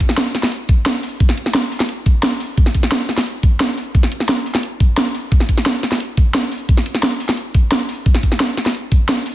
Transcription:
0.00 kick medium
0.00 closed hi-hat loud
0.09 snare soft
0.18 snare loud
0.18 closed hi-hat medium
0.35 snare soft
0.35 open hi-hat medium
0.43 snare soft
0.43 snare medium
0.52 closed hi-hat medium
0.69 kick loud
0.69 closed hi-hat loud
0.86 snare loud
0.86 closed hi-hat medium
1.03 open hi-hat medium
1.20 kick loud
1.20 closed hi-hat medium
1.29 snare medium
1.37 closed hi-hat loud
1.46 snare soft
1.55 snare loud
1.55 closed hi-hat medium
1.72 open hi-hat medium
1.80 snare soft
1.80 snare medium
1.89 closed hi-hat medium
2.06 kick loud
2.06 closed hi-hat loud
2.23 snare loud
2.23 closed hi-hat medium
2.40 open hi-hat medium
2.57 kick loud
2.57 closed hi-hat medium
2.66 snare soft
2.75 kick medium
2.75 closed hi-hat medium
2.83 snare medium
2.92 snare loud
2.92 closed hi-hat medium
3.09 snare soft
3.09 open hi-hat medium
3.18 snare soft
3.18 snare medium
3.26 closed hi-hat medium
3.43 kick loud
3.43 closed hi-hat medium
3.60 snare loud
3.60 closed hi-hat medium
3.78 open hi-hat medium
3.95 kick loud
3.95 closed hi-hat medium
4.03 snare soft
4.12 closed hi-hat medium
4.20 snare soft
4.29 snare loud
4.29 closed hi-hat medium
4.46 open hi-hat medium
4.55 snare soft
4.55 snare medium
4.63 closed hi-hat medium
4.80 kick loud
4.80 closed hi-hat medium
4.98 snare loud
4.98 closed hi-hat medium
5.15 open hi-hat medium
5.32 kick loud
5.32 closed hi-hat medium
5.40 snare soft
5.49 kick medium
5.49 closed hi-hat medium
5.58 snare soft
5.66 snare loud
5.66 closed hi-hat medium
5.83 snare soft
5.83 open hi-hat medium
5.92 snare soft
5.92 snare medium
6.00 closed hi-hat medium
6.17 kick loud
6.17 closed hi-hat medium
6.35 snare loud
6.35 closed hi-hat medium
6.52 open hi-hat medium
6.69 kick loud
6.69 closed hi-hat medium
6.77 snare soft
6.86 closed hi-hat medium
6.95 snare soft
7.03 snare loud
7.03 closed hi-hat medium
7.20 open hi-hat medium
7.29 snare soft
7.29 snare medium
7.37 closed hi-hat medium
7.55 kick loud
7.55 closed hi-hat loud
7.72 snare loud
7.72 closed hi-hat medium
7.89 open hi-hat medium
8.06 kick loud
8.06 closed hi-hat medium
8.15 snare soft
8.23 kick medium
8.23 closed hi-hat loud
8.32 snare soft
8.40 snare loud
8.40 closed hi-hat medium
8.57 snare soft
8.57 open hi-hat medium
8.66 snare soft
8.66 snare medium
8.75 closed hi-hat medium
8.92 kick loud
8.92 closed hi-hat loud
9.09 snare loud
9.09 closed hi-hat medium
9.26 open hi-hat medium

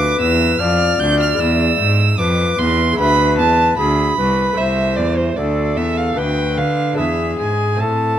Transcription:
0.00 0.16 D2 medium
0.00 0.19 D2 medium
0.00 0.16 A3 medium
0.00 1.34 F4 medium
0.00 0.62 B4 medium
0.00 1.34 B4 medium
0.00 0.20 D6 loud
0.19 0.55 E2 medium
0.19 0.59 E2 medium
0.19 0.61 E6 loud
0.59 0.95 F2 medium
0.59 0.99 F2 medium
0.59 1.91 D5 medium
0.59 1.01 F6 loud
0.98 1.35 D2 medium
0.98 1.39 D2 medium
0.98 1.19 G6 loud
1.20 1.41 F6 loud
1.34 2.14 G#3 medium
1.34 2.92 E4 soft
1.34 2.93 B4 medium
1.39 1.75 E2 medium
1.39 1.78 E2 medium
1.39 2.20 E6 loud
1.78 2.14 G#2 medium
1.78 2.18 G#2 medium
2.18 2.54 F2 medium
2.18 2.58 F2 medium
2.18 2.95 B4 medium
2.18 2.60 D6 loud
2.58 2.94 E2 medium
2.58 2.98 E2 medium
2.58 2.98 C6 loud
2.93 4.11 G#3 medium
2.93 4.52 E4 medium
2.93 4.52 B4 medium
2.97 3.34 D2 medium
2.97 3.40 D2 medium
2.97 3.77 B4 medium
2.97 3.38 B5 loud
3.38 3.74 E2 medium
3.38 3.78 E2 medium
3.38 3.77 A5 loud
3.77 4.13 D2 medium
3.77 4.17 D2 medium
3.77 4.17 G#4 medium
3.77 4.59 B5 loud
4.18 4.57 C2 medium
4.18 4.59 B4 medium
4.53 6.11 A3 medium
4.53 6.12 E4 medium
4.53 6.12 C5 medium
4.57 5.00 C2 medium
4.57 5.39 C5 medium
4.57 4.98 E5 loud
4.96 5.33 E2 medium
4.96 5.37 E2 medium
4.96 5.18 D5 loud
5.17 5.38 C5 medium
5.36 5.79 D2 medium
5.36 5.73 D2 medium
5.36 6.19 A4 medium
5.36 5.78 D5 medium
5.77 6.16 E2 medium
5.77 6.13 E2 medium
5.77 5.99 E5 medium
5.97 6.19 F5 medium
6.13 6.59 D2 medium
6.13 6.94 A3 medium
6.13 6.93 D4 medium
6.13 6.95 B4 medium
6.17 6.54 D2 medium
6.17 6.99 B4 medium
6.17 6.59 G5 loud
6.57 6.94 D3 medium
6.57 7.00 D3 medium
6.57 6.97 F5 medium
6.93 7.75 G#3 medium
6.93 7.76 D4 medium
6.93 7.77 B4 medium
6.97 7.35 E2 medium
6.97 7.39 E2 medium
6.97 7.80 G#4 medium
6.97 7.38 E5 medium
7.39 7.76 G#2 medium
7.39 7.82 G#2 medium
7.39 7.82 G#5 medium
7.75 8.18 A3 soft
7.75 8.18 C4 soft
7.75 8.18 A4 soft
7.80 8.17 A2 soft
7.80 8.18 A2 medium
7.80 8.18 A4 medium
7.80 8.18 A5 loud

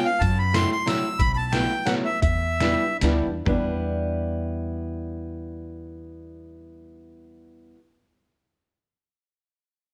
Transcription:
0.05 0.21 F5 loud
0.20 0.64 F#2 loud
0.20 0.38 A5 loud
0.20 kick medium
0.20 closed hi-hat soft
0.39 0.54 B5 medium
0.53 0.71 F#3 medium
0.53 0.71 A3 medium
0.53 0.71 C4 medium
0.53 0.71 E4 medium
0.53 0.71 C6 loud
0.53 snare medium
0.53 closed hi-hat medium
0.72 0.88 C6 medium
0.86 1.04 F#3 medium
0.86 1.04 A3 medium
0.86 1.04 C4 medium
0.86 1.04 E4 medium
0.86 1.21 E6 medium
0.86 snare medium
0.86 closed hi-hat medium
1.19 1.63 B1 medium
1.19 1.32 B5 loud
1.19 kick medium
1.19 closed hi-hat soft
1.33 1.53 A5 medium
1.33 1.37 B5 medium
1.52 1.71 F#3 medium
1.52 1.70 A3 medium
1.52 1.71 B3 medium
1.52 1.71 E4 medium
1.52 1.88 G5 medium
1.52 snare medium
1.52 closed hi-hat soft
1.85 2.05 F#3 medium
1.85 2.05 A3 medium
1.85 2.05 B3 medium
1.85 2.05 E4 medium
1.85 1.94 F#5 medium
1.85 snare medium
1.85 closed hi-hat soft
2.05 2.20 E5 medium
2.22 2.74 E2 medium
2.22 2.97 E5 medium
2.22 kick medium
2.22 closed hi-hat soft
2.60 2.82 G3 medium
2.60 2.82 B3 medium
2.60 2.82 D4 medium
2.60 2.82 E4 medium
2.60 snare medium
2.60 closed hi-hat soft
3.01 3.23 D2 medium
3.01 3.26 G3 medium
3.01 3.26 B3 medium
3.01 3.26 D4 medium
3.01 3.26 E4 medium
3.01 snare medium
3.01 closed hi-hat medium
3.27 3.45 E2 medium
3.45 7.75 E2 medium
3.45 7.74 G3 medium
3.45 7.75 B3 medium
3.45 7.75 D4 medium
3.45 7.76 E4 medium
3.45 kick medium
3.45 floor tom medium

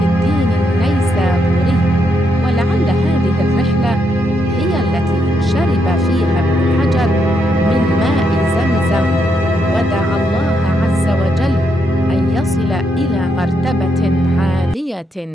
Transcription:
0.00 14.74 F2 medium
0.00 14.74 G#2 medium
0.00 14.74 C3 medium
0.00 4.12 F3 medium
0.00 4.13 C4 medium
0.00 14.74 G#4 medium
0.00 12.14 C5 medium
4.49 12.13 E3 medium
7.06 12.12 E5 medium
12.09 14.74 G5 medium
13.15 14.74 F3 medium
14.61 14.74 C4 medium

